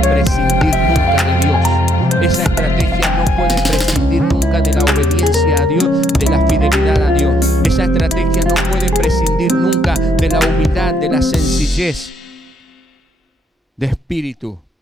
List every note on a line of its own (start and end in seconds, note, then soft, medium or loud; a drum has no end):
0.00 0.24 C#2 loud
0.00 0.23 C#3 medium
0.00 0.21 F3 medium
0.00 0.23 F3 medium
0.00 0.24 G#3 medium
0.00 0.29 C#4 medium
0.00 0.25 F4 loud
0.00 0.28 G#4 medium
0.00 0.28 C#5 medium
0.00 0.21 C#5 loud
0.00 0.25 F5 medium
0.00 closed hi-hat medium
0.21 2.05 F3 medium
0.21 2.06 G#3 medium
0.26 0.60 F1 loud
0.26 3.92 C3 medium
0.26 3.92 F3 medium
0.26 2.07 C4 medium
0.26 2.09 F4 loud
0.26 2.09 G4 medium
0.26 0.70 C5 loud
0.26 2.07 G5 loud
0.26 kick loud
0.26 closed hi-hat medium
0.32 2.10 C5 medium
0.50 closed hi-hat medium
0.61 0.86 F1 loud
0.61 kick loud
0.61 cross-stick loud
0.73 1.05 E5 medium
0.73 closed hi-hat medium
0.84 0.95 C2 loud
0.96 2.01 F2 loud
0.96 kick medium
0.96 closed hi-hat medium
1.07 1.16 F5 medium
1.18 1.51 G5 medium
1.18 clap loud
1.18 closed hi-hat medium
1.42 closed hi-hat medium
1.54 1.63 G#5 medium
1.65 2.08 A#5 loud
1.65 closed hi-hat medium
1.88 closed hi-hat medium
2.00 2.18 C3 loud
2.06 3.89 F3 medium
2.06 3.91 G#3 medium
2.11 3.93 G3 medium
2.11 3.92 C4 medium
2.11 3.94 F4 medium
2.11 2.55 C5 loud
2.11 closed hi-hat medium
2.16 2.33 F2 loud
2.16 3.95 C5 medium
2.34 closed hi-hat soft
2.34 open hi-hat medium
2.46 2.79 F1 loud
2.46 kick loud
2.46 cross-stick loud
2.46 closed hi-hat medium
2.57 2.90 E5 medium
2.57 cross-stick medium
2.57 closed hi-hat medium
2.80 3.25 F1 loud
2.80 kick medium
2.80 closed hi-hat medium
2.92 3.01 F5 medium
3.04 3.36 G5 medium
3.04 3.92 G#5 medium
3.04 clap loud
3.04 closed hi-hat medium
3.27 3.93 F1 loud
3.27 kick loud
3.27 closed hi-hat medium
3.38 3.71 F5 medium
3.50 snare medium
3.50 closed hi-hat medium
3.57 snare medium
3.65 snare medium
3.73 3.90 C5 medium
3.73 snare medium
3.73 closed hi-hat medium
3.79 snare loud
3.79 closed hi-hat medium
3.84 snare loud
3.84 closed hi-hat medium
3.90 5.74 C#3 medium
3.90 5.75 G#3 medium
3.90 closed hi-hat medium
3.95 4.20 C#2 loud
3.95 4.39 C#4 medium
3.95 5.77 C#4 medium
3.95 kick loud
3.95 closed hi-hat medium
4.01 5.79 C#5 medium
4.19 4.30 F3 loud
4.30 5.01 C#2 loud
4.30 kick loud
4.42 4.75 E4 medium
4.42 closed hi-hat medium
4.65 closed hi-hat medium
4.73 4.85 F4 medium
4.73 closed hi-hat medium
4.80 closed hi-hat medium
4.88 5.21 G4 medium
4.88 clap loud
4.88 closed hi-hat medium
4.96 5.65 E2 loud
4.96 closed hi-hat medium
5.03 closed hi-hat medium
5.11 closed hi-hat soft
5.19 5.31 G#4 medium
5.19 closed hi-hat medium
5.26 closed hi-hat medium
5.34 5.78 A#4 medium
5.34 closed hi-hat medium
5.57 closed hi-hat medium
5.75 7.13 F3 medium
5.75 7.15 G#3 medium
5.80 7.16 C#4 medium
5.80 6.24 C#4 medium
5.80 closed hi-hat medium
5.86 7.19 C#5 medium
6.03 closed hi-hat soft
6.09 closed hi-hat medium
6.15 6.48 C#2 loud
6.15 kick loud
6.15 closed hi-hat medium
6.21 closed hi-hat medium
6.26 6.59 E4 medium
6.26 closed hi-hat medium
6.49 6.94 C#2 loud
6.49 kick medium
6.49 closed hi-hat medium
6.61 6.70 F4 medium
6.72 7.05 G4 medium
6.72 clap loud
6.72 closed hi-hat medium
6.96 7.62 C#2 loud
6.96 kick loud
7.08 7.40 F4 medium
7.16 7.59 F3 medium
7.16 7.61 G#3 soft
7.16 7.65 C#4 soft
7.16 7.66 G#4 soft
7.16 closed hi-hat medium
7.21 7.66 C#5 medium
7.42 7.59 C#4 medium
7.42 open hi-hat medium
7.60 9.43 F3 medium
7.60 9.45 G#3 medium
7.65 7.98 F1 loud
7.65 9.46 C4 medium
7.65 8.09 C4 medium
7.65 9.47 G4 medium
7.65 kick loud
7.65 closed hi-hat medium
7.70 9.48 C5 medium
8.00 9.05 F1 loud
8.00 kick loud
8.11 8.44 E4 medium
8.11 closed hi-hat medium
8.34 closed hi-hat medium
8.42 8.54 F4 medium
8.42 closed hi-hat medium
8.50 closed hi-hat medium
8.57 8.90 G4 medium
8.57 clap loud
8.57 closed hi-hat medium
8.65 closed hi-hat medium
8.73 closed hi-hat medium
8.80 closed hi-hat soft
8.88 closed hi-hat medium
8.92 9.01 G#4 medium
8.92 closed hi-hat medium
9.03 9.22 C2 loud
9.03 9.47 A#4 medium
9.03 closed hi-hat medium
9.21 9.37 F1 loud
9.27 closed hi-hat medium
9.44 11.28 F3 medium
9.44 11.29 G#3 medium
9.50 11.31 C4 medium
9.50 9.93 C4 loud
9.50 11.32 G4 medium
9.50 closed hi-hat medium
9.55 11.33 C5 medium
9.73 closed hi-hat medium
9.84 10.18 F1 loud
9.84 kick loud
9.84 cross-stick loud
9.96 10.28 E4 medium
9.96 closed hi-hat medium
10.19 10.63 F1 loud
10.19 kick medium
10.19 closed hi-hat medium
10.31 10.39 F4 medium
10.31 closed hi-hat medium
10.42 10.75 G4 medium
10.42 clap loud
10.42 closed hi-hat medium
10.65 10.87 F1 loud
10.65 kick loud
10.77 11.09 F4 medium
11.11 11.29 C4 medium
11.34 11.77 F1 loud
11.34 11.56 F3 medium
11.34 11.56 G#3 medium
11.34 11.56 C4 medium
11.34 11.56 G4 loud
11.34 kick loud
11.34 crash loud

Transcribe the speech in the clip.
prescindir nunca de Dios esa estrategia no puede prescindir nunca de la obediencia a Dios, de la fidelidad a Dios. Esa estrategia no puede prescindir nunca de la humildad, de la sencillez de espíritu